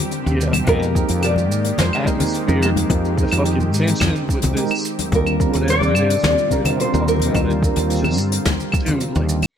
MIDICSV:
0, 0, Header, 1, 6, 480
1, 0, Start_track
1, 0, Key_signature, -3, "major"
1, 0, Tempo, 555556
1, 588, Time_signature, 4, 2, 24, 8
1, 8173, End_track
2, 0, Start_track
2, 0, Title_t, "Nylon-string guitar"
2, 0, Program_c, 0, 24
2, 595, Note_on_c, 0, 70, 104
2, 1073, Note_off_c, 0, 70, 0
2, 1077, Note_on_c, 0, 74, 119
2, 1519, Note_off_c, 0, 74, 0
2, 1555, Note_on_c, 0, 72, 91
2, 3917, Note_off_c, 0, 72, 0
2, 4451, Note_on_c, 0, 70, 98
2, 4887, Note_off_c, 0, 70, 0
2, 4925, Note_on_c, 0, 74, 114
2, 5391, Note_off_c, 0, 74, 0
2, 5401, Note_on_c, 0, 74, 105
2, 5882, Note_off_c, 0, 74, 0
2, 5885, Note_on_c, 0, 72, 94
2, 6115, Note_off_c, 0, 72, 0
2, 6119, Note_on_c, 0, 70, 84
2, 7519, Note_off_c, 0, 70, 0
2, 8173, End_track
3, 0, Start_track
3, 0, Title_t, "Synth keys"
3, 0, Program_c, 1, 88
3, 0, Note_on_c, 1, 55, 77
3, 0, Note_on_c, 1, 60, 73
3, 0, Note_on_c, 1, 62, 68
3, 0, Note_on_c, 1, 65, 70
3, 0, Note_on_c, 1, 70, 80
3, 544, Note_off_c, 1, 55, 0
3, 550, Note_off_c, 1, 60, 0
3, 556, Note_off_c, 1, 62, 0
3, 562, Note_off_c, 1, 65, 0
3, 569, Note_off_c, 1, 70, 0
3, 576, Note_on_c, 1, 56, 80
3, 579, Note_on_c, 1, 60, 75
3, 586, Note_on_c, 1, 63, 68
3, 591, Note_on_c, 1, 67, 70
3, 597, Note_on_c, 1, 70, 87
3, 794, Note_off_c, 1, 56, 0
3, 795, Note_off_c, 1, 60, 0
3, 799, Note_off_c, 1, 63, 0
3, 801, Note_off_c, 1, 67, 0
3, 804, Note_off_c, 1, 70, 0
3, 814, Note_on_c, 1, 56, 97
3, 821, Note_on_c, 1, 60, 87
3, 827, Note_on_c, 1, 63, 89
3, 834, Note_on_c, 1, 67, 82
3, 838, Note_on_c, 1, 70, 103
3, 1032, Note_off_c, 1, 56, 0
3, 1036, Note_off_c, 1, 60, 0
3, 1039, Note_off_c, 1, 63, 0
3, 1042, Note_off_c, 1, 67, 0
3, 1044, Note_off_c, 1, 70, 0
3, 1768, Note_on_c, 1, 56, 87
3, 1768, Note_on_c, 1, 60, 81
3, 1774, Note_on_c, 1, 63, 74
3, 1783, Note_on_c, 1, 67, 80
3, 1791, Note_on_c, 1, 70, 97
3, 2111, Note_off_c, 1, 56, 0
3, 2111, Note_off_c, 1, 60, 0
3, 2114, Note_off_c, 1, 63, 0
3, 2118, Note_off_c, 1, 67, 0
3, 2122, Note_off_c, 1, 70, 0
3, 2132, Note_on_c, 1, 56, 79
3, 2140, Note_on_c, 1, 60, 71
3, 2141, Note_on_c, 1, 63, 77
3, 2147, Note_on_c, 1, 67, 71
3, 2151, Note_on_c, 1, 70, 94
3, 2471, Note_off_c, 1, 56, 0
3, 2475, Note_off_c, 1, 60, 0
3, 2475, Note_off_c, 1, 63, 0
3, 2478, Note_off_c, 1, 67, 0
3, 2480, Note_off_c, 1, 70, 0
3, 2500, Note_on_c, 1, 56, 89
3, 2502, Note_on_c, 1, 60, 76
3, 2510, Note_on_c, 1, 63, 80
3, 2515, Note_on_c, 1, 67, 74
3, 2521, Note_on_c, 1, 70, 93
3, 2709, Note_off_c, 1, 56, 0
3, 2710, Note_off_c, 1, 60, 0
3, 2714, Note_off_c, 1, 63, 0
3, 2716, Note_off_c, 1, 67, 0
3, 2719, Note_off_c, 1, 70, 0
3, 2725, Note_on_c, 1, 56, 77
3, 2736, Note_on_c, 1, 60, 68
3, 2749, Note_on_c, 1, 63, 73
3, 2759, Note_on_c, 1, 67, 71
3, 2770, Note_on_c, 1, 70, 81
3, 3913, Note_off_c, 1, 56, 0
3, 3918, Note_off_c, 1, 60, 0
3, 3925, Note_off_c, 1, 63, 0
3, 3930, Note_off_c, 1, 67, 0
3, 3935, Note_off_c, 1, 70, 0
3, 3936, Note_on_c, 1, 56, 81
3, 3939, Note_on_c, 1, 60, 73
3, 3949, Note_on_c, 1, 63, 71
3, 3953, Note_on_c, 1, 67, 73
3, 3958, Note_on_c, 1, 70, 87
3, 4076, Note_off_c, 1, 56, 0
3, 4077, Note_off_c, 1, 60, 0
3, 4082, Note_off_c, 1, 63, 0
3, 4084, Note_off_c, 1, 67, 0
3, 4086, Note_off_c, 1, 70, 0
3, 4422, Note_on_c, 1, 55, 77
3, 4431, Note_on_c, 1, 60, 71
3, 4435, Note_on_c, 1, 62, 70
3, 4437, Note_on_c, 1, 65, 71
3, 4446, Note_on_c, 1, 70, 88
3, 4637, Note_off_c, 1, 55, 0
3, 4641, Note_off_c, 1, 60, 0
3, 4643, Note_off_c, 1, 62, 0
3, 4644, Note_off_c, 1, 65, 0
3, 4649, Note_off_c, 1, 70, 0
3, 4655, Note_on_c, 1, 55, 88
3, 4663, Note_on_c, 1, 60, 89
3, 4666, Note_on_c, 1, 62, 85
3, 4671, Note_on_c, 1, 65, 83
3, 4678, Note_on_c, 1, 70, 107
3, 4873, Note_off_c, 1, 55, 0
3, 4877, Note_off_c, 1, 60, 0
3, 4878, Note_off_c, 1, 62, 0
3, 4881, Note_off_c, 1, 65, 0
3, 4885, Note_off_c, 1, 70, 0
3, 5615, Note_on_c, 1, 55, 83
3, 5623, Note_on_c, 1, 60, 79
3, 5626, Note_on_c, 1, 62, 74
3, 5633, Note_on_c, 1, 65, 76
3, 5637, Note_on_c, 1, 70, 93
3, 5954, Note_off_c, 1, 55, 0
3, 5958, Note_off_c, 1, 60, 0
3, 5960, Note_off_c, 1, 62, 0
3, 5963, Note_off_c, 1, 65, 0
3, 5965, Note_off_c, 1, 70, 0
3, 5978, Note_on_c, 1, 55, 83
3, 5982, Note_on_c, 1, 60, 74
3, 5989, Note_on_c, 1, 62, 77
3, 5994, Note_on_c, 1, 65, 77
3, 5997, Note_on_c, 1, 70, 91
3, 6314, Note_off_c, 1, 55, 0
3, 6316, Note_off_c, 1, 60, 0
3, 6319, Note_off_c, 1, 62, 0
3, 6322, Note_off_c, 1, 65, 0
3, 6323, Note_off_c, 1, 70, 0
3, 6329, Note_on_c, 1, 55, 82
3, 6342, Note_on_c, 1, 60, 73
3, 6343, Note_on_c, 1, 62, 78
3, 6352, Note_on_c, 1, 65, 78
3, 6356, Note_on_c, 1, 70, 90
3, 6543, Note_off_c, 1, 55, 0
3, 6550, Note_off_c, 1, 60, 0
3, 6550, Note_off_c, 1, 62, 0
3, 6555, Note_off_c, 1, 65, 0
3, 6557, Note_off_c, 1, 70, 0
3, 6562, Note_on_c, 1, 55, 75
3, 6571, Note_on_c, 1, 60, 66
3, 6582, Note_on_c, 1, 62, 71
3, 6593, Note_on_c, 1, 65, 72
3, 6609, Note_on_c, 1, 70, 80
3, 8173, Note_off_c, 1, 55, 0
3, 8173, Note_off_c, 1, 60, 0
3, 8173, Note_off_c, 1, 62, 0
3, 8173, Note_off_c, 1, 65, 0
3, 8173, Note_off_c, 1, 70, 0
3, 8173, End_track
4, 0, Start_track
4, 0, Title_t, "Analog synth pad"
4, 0, Program_c, 2, 89
4, 0, Note_on_c, 2, 50, 79
4, 0, Note_on_c, 2, 55, 72
4, 0, Note_on_c, 2, 60, 73
4, 0, Note_on_c, 2, 67, 89
4, 556, Note_off_c, 2, 55, 0
4, 556, Note_off_c, 2, 60, 0
4, 558, Note_off_c, 2, 50, 0
4, 567, Note_off_c, 2, 67, 0
4, 582, Note_on_c, 2, 58, 75
4, 583, Note_on_c, 2, 67, 92
4, 586, Note_on_c, 2, 56, 78
4, 588, Note_on_c, 2, 51, 82
4, 2486, Note_off_c, 2, 58, 0
4, 2512, Note_on_c, 2, 60, 76
4, 4391, Note_off_c, 2, 67, 0
4, 4393, Note_off_c, 2, 51, 0
4, 4393, Note_off_c, 2, 56, 0
4, 4424, Note_on_c, 2, 55, 74
4, 4427, Note_on_c, 2, 50, 81
4, 4427, Note_on_c, 2, 65, 91
4, 8173, Note_off_c, 2, 50, 0
4, 8173, Note_off_c, 2, 55, 0
4, 8173, Note_off_c, 2, 60, 0
4, 8173, Note_off_c, 2, 65, 0
4, 8173, End_track
5, 0, Start_track
5, 0, Title_t, "Fretless electric bass"
5, 0, Program_c, 3, 35
5, 227, Note_on_c, 3, 39, 76
5, 527, Note_off_c, 3, 39, 0
5, 582, Note_on_c, 3, 41, 106
5, 885, Note_off_c, 3, 41, 0
5, 946, Note_on_c, 3, 41, 89
5, 1307, Note_off_c, 3, 41, 0
5, 1307, Note_on_c, 3, 44, 93
5, 1473, Note_off_c, 3, 44, 0
5, 1544, Note_on_c, 3, 41, 83
5, 1630, Note_off_c, 3, 41, 0
5, 2145, Note_on_c, 3, 41, 80
5, 2446, Note_off_c, 3, 41, 0
5, 2506, Note_on_c, 3, 41, 99
5, 2807, Note_off_c, 3, 41, 0
5, 2872, Note_on_c, 3, 41, 91
5, 3227, Note_off_c, 3, 41, 0
5, 3227, Note_on_c, 3, 44, 88
5, 3393, Note_off_c, 3, 44, 0
5, 3466, Note_on_c, 3, 41, 90
5, 3550, Note_off_c, 3, 41, 0
5, 3834, Note_on_c, 3, 36, 97
5, 3913, Note_off_c, 3, 36, 0
5, 4424, Note_on_c, 3, 39, 98
5, 4727, Note_off_c, 3, 39, 0
5, 4795, Note_on_c, 3, 39, 86
5, 5151, Note_off_c, 3, 39, 0
5, 5151, Note_on_c, 3, 43, 85
5, 5315, Note_off_c, 3, 43, 0
5, 5391, Note_on_c, 3, 39, 87
5, 5473, Note_off_c, 3, 39, 0
5, 5993, Note_on_c, 3, 39, 76
5, 6290, Note_off_c, 3, 39, 0
5, 6348, Note_on_c, 3, 39, 102
5, 6648, Note_off_c, 3, 39, 0
5, 6711, Note_on_c, 3, 39, 88
5, 7071, Note_off_c, 3, 39, 0
5, 7071, Note_on_c, 3, 43, 93
5, 7235, Note_off_c, 3, 43, 0
5, 7310, Note_on_c, 3, 39, 82
5, 7392, Note_off_c, 3, 39, 0
5, 7911, Note_on_c, 3, 39, 86
5, 8173, Note_off_c, 3, 39, 0
5, 8173, End_track
6, 0, Start_track
6, 0, Title_t, "Drums"
6, 97, Note_on_c, 9, 42, 52
6, 104, Note_on_c, 9, 82, 59
6, 184, Note_off_c, 9, 42, 0
6, 191, Note_off_c, 9, 82, 0
6, 232, Note_on_c, 9, 82, 41
6, 318, Note_off_c, 9, 82, 0
6, 352, Note_on_c, 9, 82, 75
6, 438, Note_off_c, 9, 82, 0
6, 457, Note_on_c, 9, 63, 90
6, 460, Note_on_c, 9, 75, 83
6, 465, Note_on_c, 9, 42, 71
6, 470, Note_on_c, 9, 82, 46
6, 543, Note_off_c, 9, 63, 0
6, 546, Note_off_c, 9, 75, 0
6, 551, Note_off_c, 9, 42, 0
6, 557, Note_off_c, 9, 82, 0
6, 576, Note_on_c, 9, 42, 61
6, 582, Note_on_c, 9, 36, 116
6, 585, Note_on_c, 9, 82, 59
6, 662, Note_off_c, 9, 42, 0
6, 669, Note_off_c, 9, 36, 0
6, 672, Note_off_c, 9, 82, 0
6, 714, Note_on_c, 9, 82, 43
6, 800, Note_off_c, 9, 82, 0
6, 823, Note_on_c, 9, 36, 97
6, 830, Note_on_c, 9, 82, 86
6, 909, Note_off_c, 9, 36, 0
6, 916, Note_off_c, 9, 82, 0
6, 937, Note_on_c, 9, 42, 70
6, 951, Note_on_c, 9, 82, 48
6, 1024, Note_off_c, 9, 42, 0
6, 1037, Note_off_c, 9, 82, 0
6, 1059, Note_on_c, 9, 42, 62
6, 1061, Note_on_c, 9, 75, 77
6, 1071, Note_on_c, 9, 82, 57
6, 1145, Note_off_c, 9, 42, 0
6, 1147, Note_off_c, 9, 75, 0
6, 1158, Note_off_c, 9, 82, 0
6, 1175, Note_on_c, 9, 63, 82
6, 1191, Note_on_c, 9, 82, 37
6, 1262, Note_off_c, 9, 63, 0
6, 1278, Note_off_c, 9, 82, 0
6, 1310, Note_on_c, 9, 82, 73
6, 1396, Note_off_c, 9, 82, 0
6, 1422, Note_on_c, 9, 42, 70
6, 1435, Note_on_c, 9, 82, 44
6, 1509, Note_off_c, 9, 42, 0
6, 1522, Note_off_c, 9, 82, 0
6, 1538, Note_on_c, 9, 64, 92
6, 1541, Note_on_c, 9, 42, 62
6, 1543, Note_on_c, 9, 38, 79
6, 1553, Note_on_c, 9, 82, 59
6, 1624, Note_off_c, 9, 64, 0
6, 1628, Note_off_c, 9, 42, 0
6, 1630, Note_off_c, 9, 38, 0
6, 1639, Note_off_c, 9, 82, 0
6, 1668, Note_on_c, 9, 75, 88
6, 1679, Note_on_c, 9, 82, 39
6, 1755, Note_off_c, 9, 75, 0
6, 1766, Note_off_c, 9, 82, 0
6, 1771, Note_on_c, 9, 63, 67
6, 1784, Note_on_c, 9, 36, 56
6, 1790, Note_on_c, 9, 82, 79
6, 1858, Note_off_c, 9, 63, 0
6, 1870, Note_off_c, 9, 36, 0
6, 1876, Note_off_c, 9, 82, 0
6, 1901, Note_on_c, 9, 42, 72
6, 1904, Note_on_c, 9, 64, 87
6, 1910, Note_on_c, 9, 82, 52
6, 1988, Note_off_c, 9, 42, 0
6, 1990, Note_off_c, 9, 64, 0
6, 1996, Note_off_c, 9, 82, 0
6, 2022, Note_on_c, 9, 42, 51
6, 2031, Note_on_c, 9, 82, 51
6, 2109, Note_off_c, 9, 42, 0
6, 2118, Note_off_c, 9, 82, 0
6, 2147, Note_on_c, 9, 82, 42
6, 2234, Note_off_c, 9, 82, 0
6, 2268, Note_on_c, 9, 82, 87
6, 2270, Note_on_c, 9, 75, 84
6, 2355, Note_off_c, 9, 82, 0
6, 2356, Note_off_c, 9, 75, 0
6, 2388, Note_on_c, 9, 63, 99
6, 2393, Note_on_c, 9, 42, 69
6, 2395, Note_on_c, 9, 82, 45
6, 2474, Note_off_c, 9, 63, 0
6, 2479, Note_off_c, 9, 42, 0
6, 2481, Note_off_c, 9, 82, 0
6, 2503, Note_on_c, 9, 42, 64
6, 2504, Note_on_c, 9, 36, 126
6, 2512, Note_on_c, 9, 82, 55
6, 2589, Note_off_c, 9, 42, 0
6, 2590, Note_off_c, 9, 36, 0
6, 2598, Note_off_c, 9, 82, 0
6, 2634, Note_on_c, 9, 82, 41
6, 2720, Note_off_c, 9, 82, 0
6, 2744, Note_on_c, 9, 36, 102
6, 2749, Note_on_c, 9, 82, 73
6, 2830, Note_off_c, 9, 36, 0
6, 2835, Note_off_c, 9, 82, 0
6, 2865, Note_on_c, 9, 75, 84
6, 2869, Note_on_c, 9, 42, 68
6, 2874, Note_on_c, 9, 82, 53
6, 2951, Note_off_c, 9, 75, 0
6, 2955, Note_off_c, 9, 42, 0
6, 2960, Note_off_c, 9, 82, 0
6, 2983, Note_on_c, 9, 42, 54
6, 2988, Note_on_c, 9, 82, 53
6, 3070, Note_off_c, 9, 42, 0
6, 3074, Note_off_c, 9, 82, 0
6, 3109, Note_on_c, 9, 63, 82
6, 3113, Note_on_c, 9, 82, 38
6, 3195, Note_off_c, 9, 63, 0
6, 3200, Note_off_c, 9, 82, 0
6, 3232, Note_on_c, 9, 82, 88
6, 3318, Note_off_c, 9, 82, 0
6, 3347, Note_on_c, 9, 42, 66
6, 3362, Note_on_c, 9, 82, 53
6, 3434, Note_off_c, 9, 42, 0
6, 3448, Note_off_c, 9, 82, 0
6, 3458, Note_on_c, 9, 75, 78
6, 3462, Note_on_c, 9, 64, 98
6, 3465, Note_on_c, 9, 36, 56
6, 3466, Note_on_c, 9, 38, 78
6, 3468, Note_on_c, 9, 42, 55
6, 3472, Note_on_c, 9, 82, 56
6, 3544, Note_off_c, 9, 75, 0
6, 3548, Note_off_c, 9, 64, 0
6, 3552, Note_off_c, 9, 36, 0
6, 3552, Note_off_c, 9, 38, 0
6, 3555, Note_off_c, 9, 42, 0
6, 3558, Note_off_c, 9, 82, 0
6, 3592, Note_on_c, 9, 82, 35
6, 3678, Note_off_c, 9, 82, 0
6, 3697, Note_on_c, 9, 63, 59
6, 3705, Note_on_c, 9, 36, 100
6, 3716, Note_on_c, 9, 82, 87
6, 3783, Note_off_c, 9, 63, 0
6, 3792, Note_off_c, 9, 36, 0
6, 3803, Note_off_c, 9, 82, 0
6, 3819, Note_on_c, 9, 42, 81
6, 3830, Note_on_c, 9, 64, 91
6, 3832, Note_on_c, 9, 82, 55
6, 3906, Note_off_c, 9, 42, 0
6, 3916, Note_off_c, 9, 64, 0
6, 3919, Note_off_c, 9, 82, 0
6, 3945, Note_on_c, 9, 42, 63
6, 3948, Note_on_c, 9, 82, 54
6, 4031, Note_off_c, 9, 42, 0
6, 4034, Note_off_c, 9, 82, 0
6, 4065, Note_on_c, 9, 82, 37
6, 4069, Note_on_c, 9, 75, 77
6, 4152, Note_off_c, 9, 82, 0
6, 4156, Note_off_c, 9, 75, 0
6, 4190, Note_on_c, 9, 82, 88
6, 4277, Note_off_c, 9, 82, 0
6, 4309, Note_on_c, 9, 42, 78
6, 4313, Note_on_c, 9, 63, 90
6, 4317, Note_on_c, 9, 82, 48
6, 4395, Note_off_c, 9, 42, 0
6, 4399, Note_off_c, 9, 63, 0
6, 4404, Note_off_c, 9, 82, 0
6, 4424, Note_on_c, 9, 42, 61
6, 4425, Note_on_c, 9, 36, 127
6, 4439, Note_on_c, 9, 82, 60
6, 4511, Note_off_c, 9, 42, 0
6, 4512, Note_off_c, 9, 36, 0
6, 4525, Note_off_c, 9, 82, 0
6, 4549, Note_on_c, 9, 75, 82
6, 4550, Note_on_c, 9, 82, 45
6, 4635, Note_off_c, 9, 75, 0
6, 4636, Note_off_c, 9, 82, 0
6, 4665, Note_on_c, 9, 36, 102
6, 4671, Note_on_c, 9, 82, 78
6, 4752, Note_off_c, 9, 36, 0
6, 4757, Note_off_c, 9, 82, 0
6, 4782, Note_on_c, 9, 42, 69
6, 4799, Note_on_c, 9, 82, 55
6, 4868, Note_off_c, 9, 42, 0
6, 4886, Note_off_c, 9, 82, 0
6, 4907, Note_on_c, 9, 42, 61
6, 4920, Note_on_c, 9, 82, 62
6, 4993, Note_off_c, 9, 42, 0
6, 5007, Note_off_c, 9, 82, 0
6, 5023, Note_on_c, 9, 63, 90
6, 5036, Note_on_c, 9, 82, 42
6, 5109, Note_off_c, 9, 63, 0
6, 5122, Note_off_c, 9, 82, 0
6, 5140, Note_on_c, 9, 75, 79
6, 5150, Note_on_c, 9, 82, 89
6, 5227, Note_off_c, 9, 75, 0
6, 5236, Note_off_c, 9, 82, 0
6, 5272, Note_on_c, 9, 42, 77
6, 5276, Note_on_c, 9, 82, 50
6, 5359, Note_off_c, 9, 42, 0
6, 5363, Note_off_c, 9, 82, 0
6, 5388, Note_on_c, 9, 64, 104
6, 5390, Note_on_c, 9, 42, 58
6, 5391, Note_on_c, 9, 38, 86
6, 5392, Note_on_c, 9, 82, 54
6, 5474, Note_off_c, 9, 64, 0
6, 5477, Note_off_c, 9, 42, 0
6, 5478, Note_off_c, 9, 38, 0
6, 5478, Note_off_c, 9, 82, 0
6, 5513, Note_on_c, 9, 82, 44
6, 5599, Note_off_c, 9, 82, 0
6, 5624, Note_on_c, 9, 63, 64
6, 5626, Note_on_c, 9, 36, 60
6, 5627, Note_on_c, 9, 82, 88
6, 5710, Note_off_c, 9, 63, 0
6, 5712, Note_off_c, 9, 36, 0
6, 5714, Note_off_c, 9, 82, 0
6, 5745, Note_on_c, 9, 64, 93
6, 5746, Note_on_c, 9, 42, 80
6, 5751, Note_on_c, 9, 75, 88
6, 5751, Note_on_c, 9, 82, 54
6, 5831, Note_off_c, 9, 64, 0
6, 5833, Note_off_c, 9, 42, 0
6, 5837, Note_off_c, 9, 82, 0
6, 5838, Note_off_c, 9, 75, 0
6, 5874, Note_on_c, 9, 42, 60
6, 5878, Note_on_c, 9, 82, 61
6, 5960, Note_off_c, 9, 42, 0
6, 5965, Note_off_c, 9, 82, 0
6, 6000, Note_on_c, 9, 82, 44
6, 6086, Note_off_c, 9, 82, 0
6, 6118, Note_on_c, 9, 82, 78
6, 6204, Note_off_c, 9, 82, 0
6, 6218, Note_on_c, 9, 63, 104
6, 6234, Note_on_c, 9, 42, 76
6, 6238, Note_on_c, 9, 82, 53
6, 6305, Note_off_c, 9, 63, 0
6, 6321, Note_off_c, 9, 42, 0
6, 6324, Note_off_c, 9, 82, 0
6, 6346, Note_on_c, 9, 42, 54
6, 6347, Note_on_c, 9, 36, 127
6, 6353, Note_on_c, 9, 75, 73
6, 6361, Note_on_c, 9, 82, 64
6, 6432, Note_off_c, 9, 42, 0
6, 6434, Note_off_c, 9, 36, 0
6, 6439, Note_off_c, 9, 75, 0
6, 6447, Note_off_c, 9, 82, 0
6, 6482, Note_on_c, 9, 82, 40
6, 6569, Note_off_c, 9, 82, 0
6, 6588, Note_on_c, 9, 36, 113
6, 6600, Note_on_c, 9, 82, 87
6, 6675, Note_off_c, 9, 36, 0
6, 6686, Note_off_c, 9, 82, 0
6, 6704, Note_on_c, 9, 42, 76
6, 6726, Note_on_c, 9, 82, 52
6, 6791, Note_off_c, 9, 42, 0
6, 6812, Note_off_c, 9, 82, 0
6, 6826, Note_on_c, 9, 42, 58
6, 6837, Note_on_c, 9, 82, 55
6, 6912, Note_off_c, 9, 42, 0
6, 6923, Note_off_c, 9, 82, 0
6, 6948, Note_on_c, 9, 63, 96
6, 6951, Note_on_c, 9, 75, 67
6, 6952, Note_on_c, 9, 82, 35
6, 7035, Note_off_c, 9, 63, 0
6, 7037, Note_off_c, 9, 75, 0
6, 7038, Note_off_c, 9, 82, 0
6, 7067, Note_on_c, 9, 82, 82
6, 7153, Note_off_c, 9, 82, 0
6, 7188, Note_on_c, 9, 42, 75
6, 7196, Note_on_c, 9, 82, 54
6, 7275, Note_off_c, 9, 42, 0
6, 7282, Note_off_c, 9, 82, 0
6, 7303, Note_on_c, 9, 42, 65
6, 7305, Note_on_c, 9, 38, 81
6, 7308, Note_on_c, 9, 64, 100
6, 7309, Note_on_c, 9, 36, 62
6, 7310, Note_on_c, 9, 82, 66
6, 7390, Note_off_c, 9, 42, 0
6, 7391, Note_off_c, 9, 38, 0
6, 7394, Note_off_c, 9, 64, 0
6, 7395, Note_off_c, 9, 36, 0
6, 7397, Note_off_c, 9, 82, 0
6, 7430, Note_on_c, 9, 82, 42
6, 7516, Note_off_c, 9, 82, 0
6, 7536, Note_on_c, 9, 75, 78
6, 7546, Note_on_c, 9, 63, 66
6, 7548, Note_on_c, 9, 36, 108
6, 7551, Note_on_c, 9, 82, 91
6, 7622, Note_off_c, 9, 75, 0
6, 7633, Note_off_c, 9, 63, 0
6, 7634, Note_off_c, 9, 36, 0
6, 7638, Note_off_c, 9, 82, 0
6, 7656, Note_on_c, 9, 42, 68
6, 7670, Note_on_c, 9, 64, 95
6, 7670, Note_on_c, 9, 82, 58
6, 7742, Note_off_c, 9, 42, 0
6, 7756, Note_off_c, 9, 82, 0
6, 7757, Note_off_c, 9, 64, 0
6, 7778, Note_on_c, 9, 42, 53
6, 7781, Note_on_c, 9, 82, 58
6, 7865, Note_off_c, 9, 42, 0
6, 7867, Note_off_c, 9, 82, 0
6, 7908, Note_on_c, 9, 82, 47
6, 7995, Note_off_c, 9, 82, 0
6, 8026, Note_on_c, 9, 82, 92
6, 8112, Note_off_c, 9, 82, 0
6, 8141, Note_on_c, 9, 42, 70
6, 8147, Note_on_c, 9, 75, 79
6, 8173, Note_off_c, 9, 42, 0
6, 8173, Note_off_c, 9, 75, 0
6, 8173, End_track
0, 0, End_of_file